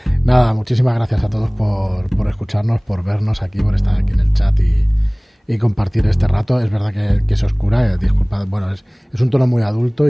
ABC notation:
X:1
M:4/4
L:1/16
Q:"Swing 16ths" 1/4=81
K:Ab
V:1 name="Upright bass" clef=bass
F,,,2 z4 A,,,4- A,,, G,,, z4 | z3 G,,,3 A,,,4- A,,, z4 z | F,,,2 z4 A,,,4- A,,, G,,, z4 |]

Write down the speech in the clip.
Nada, muchísimas gracias a todos por, por escucharnos, por vernos aquí, por estar aquí en el chat y, y compartir este rato. Es verdad que, que es oscura, eh, disculpad, bueno, es, es un tono muy adulto